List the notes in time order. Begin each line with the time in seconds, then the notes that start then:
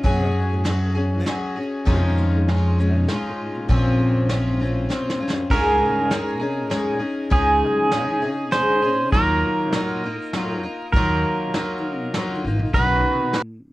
0.04 F#2 F#3 C#4 F#4 G#4, kick, ride
0.64 F#3 C#4 F#4 G#4, snare, ride
0.95 C#4 F#4 G#4
1.26 F#3 C#4 F#4 G#4, snare, ride
1.56 C#4 F#4 G#4
1.85 F2 D#3 G#3 C#4 D#4 F4, kick, ride
2.18 ride
2.48 G#3 C#4 D#4 F4, snare, ride
2.79 G#3 C#4 D#4 F4
3.08 G#3 C#4 D#4 F4, snare, ride
3.68 A#1 A#2 F3 C4 C#4 F4, kick, ride
4.29 F3 C4 C#4 F4, snare, ride
4.60 C4 C#4 F4
4.89 F3 C4 C#4 F4, snare
5.10 snare
5.20 C4 C#4 F4
5.30 snare
5.50 C#2 C#3 G#3 C#4 D#4 G#4 A#4, kick, crash
6.10 G#3 C#4 D#4 G#4, snare, closed hi-hat
6.39 C#4 D#4 G#4
6.70 G#3 C#4 D#4 G#4, snare, closed hi-hat
6.99 C#4 D#4 G#4
7.30 C#2 C#3 G#3 C#4 D#4 G#4, kick, closed hi-hat
7.91 G#3 C#4 D#4 G#4, snare, closed hi-hat
8.22 C#4 D#4 G#4
8.51 G#3 C#4 D#4 G#4 C5, snare, closed hi-hat
8.82 C#4 D#4 G#4
9.12 D#2 D#3 F#3 A#3 D#4 F4 A#4, kick, closed hi-hat
9.73 F#3 A#3 D#4 F4, snare, closed hi-hat
10.04 A#3 D#4 F4
10.33 F#3 A#3 D#4 F4, snare, closed hi-hat
10.63 A#3 D#4 F4
10.92 D#2 D#3 F#3 A#3 A#4, kick, closed hi-hat
10.97 D#4 F4
11.54 F#3 A#3 D#4 F4, snare, closed hi-hat
12.14 F#3 A#3 D#4 F4, snare, closed hi-hat
12.44 G#1 A#3 D#4 F4
12.59 A#1
12.74 B1 B2 D#3 D#4 F#4 B4, kick, closed hi-hat
13.33 D#3 D#4 F#4, snare, closed hi-hat